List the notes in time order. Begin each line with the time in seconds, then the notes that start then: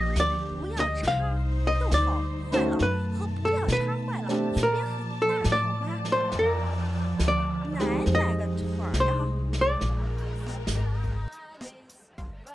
Already playing: A#1 F3 A#3 D4 G4 D#5
0.16 D2, snare, hi-hat pedal
0.20 D5
0.76 D#5, snare
1.03 C2 G3 D#4 C5, brush sweep, snare
1.08 F5
1.67 D#5
1.91 D2 D5, snare, hi-hat pedal
2.52 A3 C#4 D#4 F#4 C5, snare
2.79 F#2 B4, brush sweep, snare
2.83 B2 D#3 A3 A5
3.45 A4
3.68 B2, snare, hi-hat pedal
3.72 B4
4.29 A3 C4 D4 G4, snare
4.56 A#2, brush sweep, snare
4.60 F3 A#4 D5
5.22 A4
5.44 A2, snare, hi-hat pedal
5.52 D5
6.05 snare
6.12 C5
6.32 F2, brush sweep, snare
6.39 A#4
7.19 D2, snare, hi-hat pedal
7.28 D5
7.80 G#3 C4 D#4 G4, snare
8.06 F2 G#3 D#4, brush sweep, snare
8.15 D#5
8.93 C2, snare, hi-hat pedal
9.00 C5
9.53 snare
9.61 D5
9.81 A#1 A#4, brush sweep, snare
10.67 G#1, snare, hi-hat pedal